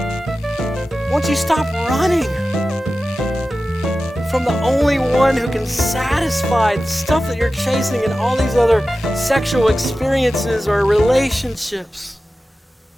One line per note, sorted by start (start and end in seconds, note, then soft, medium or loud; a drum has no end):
0.00 0.16 A1 medium
0.00 0.16 F4 medium
0.00 0.16 A4 medium
0.00 0.17 D5 medium
0.00 0.27 F5 loud
0.10 short guiro medium
0.25 0.52 A1 loud
0.25 0.35 E5 loud
0.25 cowbell medium
0.25 high conga soft
0.25 low conga medium
0.25 long guiro medium
0.43 0.73 D5 loud
0.58 0.85 A1 loud
0.58 0.81 F4 medium
0.58 0.82 A4 medium
0.58 0.82 E5 medium
0.58 cowbell medium
0.58 high conga medium
0.58 low timbale medium
0.58 short guiro medium
0.74 0.83 C5 medium
0.74 short guiro medium
0.91 1.04 A1 loud
0.91 1.53 C#5 loud
0.91 cowbell loud
0.91 high conga soft
0.91 long guiro medium
1.07 1.46 E2 medium
1.23 1.46 E4 medium
1.23 1.47 A4 medium
1.23 1.47 C#5 medium
1.23 cowbell medium
1.23 high conga loud
1.23 short guiro medium
1.40 short guiro medium
1.56 1.82 E2 loud
1.56 1.72 E5 loud
1.56 cowbell medium
1.56 high conga soft
1.56 low conga medium
1.56 long guiro medium
1.73 1.88 F5 loud
1.88 2.15 E2 loud
1.88 2.12 E4 medium
1.88 2.12 A4 medium
1.88 2.12 E5 medium
1.88 2.23 E5 loud
1.88 cowbell medium
1.88 high conga medium
1.88 low timbale medium
1.88 short guiro medium
2.05 short guiro medium
2.21 2.34 C2 loud
2.21 2.55 C5 loud
2.21 cowbell loud
2.21 high conga soft
2.21 long guiro medium
2.38 2.77 G2 medium
2.53 2.77 E4 medium
2.53 2.77 G4 medium
2.53 2.77 C5 medium
2.53 2.72 E5 loud
2.53 cowbell medium
2.53 high conga medium
2.53 short guiro medium
2.70 3.04 C5 loud
2.70 short guiro medium
2.86 3.12 G2 loud
2.86 cowbell medium
2.86 high conga soft
2.86 low conga medium
2.86 long guiro medium
3.02 3.18 D5 loud
3.18 3.45 A#1 loud
3.18 3.41 E4 medium
3.18 3.42 G4 medium
3.18 3.53 C5 medium
3.18 3.42 C5 medium
3.18 cowbell medium
3.18 high conga medium
3.18 low conga medium
3.18 short guiro medium
3.35 short guiro medium
3.51 3.64 A1 loud
3.51 3.84 A4 loud
3.51 cowbell loud
3.51 high conga soft
3.51 long guiro medium
3.68 4.07 E2 medium
3.83 4.06 E4 medium
3.83 4.07 A4 medium
3.83 4.07 C#5 medium
3.83 4.02 C#5 loud
3.83 cowbell medium
3.83 high conga medium
3.83 short guiro medium
4.00 4.18 D5 medium
4.00 short guiro medium
4.15 4.42 E2 loud
4.15 4.34 E5 medium
4.15 cowbell medium
4.15 high conga soft
4.15 low conga medium
4.15 long guiro medium
4.32 4.49 F5 medium
4.48 4.74 E2 loud
4.48 4.71 E4 medium
4.48 4.72 A4 medium
4.48 4.72 C#5 medium
4.48 4.83 E5 loud
4.48 cowbell medium
4.48 high conga medium
4.48 low timbale medium
4.48 short guiro medium
4.64 short guiro medium
4.81 4.94 D2 loud
4.81 5.16 D5 loud
4.81 bombo low medium
4.81 cowbell loud
4.81 high conga soft
4.81 long guiro medium
4.98 5.36 A1 medium
5.13 5.36 F4 medium
5.13 5.36 A4 medium
5.13 5.37 D5 medium
5.13 5.46 F5 loud
5.13 bombo rim medium
5.13 cowbell medium
5.13 high conga medium
5.13 short guiro medium
5.30 short guiro medium
5.46 5.72 A1 loud
5.46 5.62 E5 medium
5.46 cowbell medium
5.46 high conga soft
5.46 low conga medium
5.46 long guiro medium
5.78 6.05 A1 loud
5.78 6.01 F4 medium
5.78 6.01 A4 medium
5.78 6.02 F5 loud
5.78 bombo low medium
5.78 bombo rim medium
5.78 cowbell medium
5.78 high conga medium
5.78 low conga medium
5.78 low timbale medium
5.78 short guiro medium
5.94 6.01 C5 medium
5.94 short guiro medium
6.11 6.24 A1 loud
6.11 7.04 C#5 loud
6.11 bombo low medium
6.11 cowbell loud
6.11 high conga soft
6.11 long guiro medium
6.28 6.67 E2 medium
6.43 6.66 E4 medium
6.43 6.66 A4 medium
6.43 6.67 C#5 medium
6.43 bombo rim medium
6.43 cowbell medium
6.43 high conga loud
6.43 short guiro medium
6.60 short guiro medium
6.76 7.02 E2 medium
6.76 cowbell medium
6.76 high conga soft
6.76 low conga medium
6.76 long guiro medium
7.07 7.35 E2 loud
7.07 7.31 E4 medium
7.07 7.31 A4 medium
7.07 7.15 C#5 loud
7.07 7.31 E5 medium
7.07 bombo low medium
7.07 bombo rim medium
7.07 cowbell medium
7.07 high conga medium
7.07 low conga medium
7.07 low timbale medium
7.07 short guiro medium
7.23 7.31 A4 medium
7.23 short guiro medium
7.40 7.54 C2 loud
7.40 7.48 C5 loud
7.40 bombo low medium
7.40 cowbell loud
7.40 high conga soft
7.40 long guiro medium
7.58 7.96 G2 medium
7.58 7.73 D5 medium
7.73 7.96 E4 medium
7.73 7.97 G4 medium
7.73 7.97 C5 medium
7.73 7.92 E5 loud
7.73 bombo rim loud
7.73 cowbell medium
7.73 high conga loud
7.73 short guiro medium
7.89 8.23 D5 loud
7.89 short guiro medium
8.06 8.32 G2 loud
8.06 cowbell medium
8.06 high conga soft
8.06 low conga medium
8.06 long guiro medium
8.22 8.55 C5 loud
8.38 8.65 C2 loud
8.38 8.61 E4 medium
8.38 8.61 G4 medium
8.38 8.62 D5 medium
8.38 bombo low medium
8.38 bombo rim medium
8.38 cowbell medium
8.38 high conga medium
8.38 short guiro medium
8.54 8.85 D5 loud
8.54 short guiro medium
8.71 8.84 D2 loud
8.71 bombo low medium
8.71 cowbell loud
8.71 high conga soft
8.71 long guiro medium
8.87 9.26 A1 medium
8.87 8.95 F5 loud
8.87 bombo rim medium
9.03 9.27 F4 medium
9.03 9.27 A4 medium
9.03 9.27 D5 medium
9.03 9.37 E5 loud
9.03 bombo rim medium
9.03 cowbell medium
9.03 high conga medium
9.03 short guiro medium
9.19 short guiro medium
9.35 9.62 A1 medium
9.35 9.69 D5 loud
9.35 cowbell medium
9.35 high conga soft
9.35 low conga medium
9.35 high timbale loud
9.35 long guiro medium
9.52 high conga loud
9.52 high timbale medium
9.68 9.95 A1 loud
9.68 9.92 F4 medium
9.68 9.92 A4 medium
9.68 9.92 D5 medium
9.68 bombo low loud
9.68 bombo rim medium
9.68 cowbell medium
9.68 low timbale loud
9.68 short guiro medium
9.84 low conga loud
9.84 low timbale loud
9.84 short guiro medium
10.01 10.53 D2 medium
10.01 bombo low medium
10.01 bombo rim medium
10.01 long guiro medium
10.34 10.56 F4 medium
10.34 10.57 A4 medium
10.34 10.57 D5 medium
10.34 bombo rim medium
10.34 high conga medium
10.34 short guiro medium
10.50 bombo rim medium
10.50 short guiro medium
10.66 10.92 D2 medium
10.66 bombo rim medium
10.66 long guiro medium
10.98 11.25 A1 medium
10.98 11.21 F4 medium
10.98 11.22 A4 medium
10.98 11.22 F5 medium
10.98 bombo low medium
10.98 bombo rim medium
10.98 high conga medium
10.98 short guiro medium
11.15 bombo rim medium
11.15 short guiro medium
11.31 11.55 G1 medium
11.31 bombo low medium
11.31 bombo rim medium
11.31 long guiro medium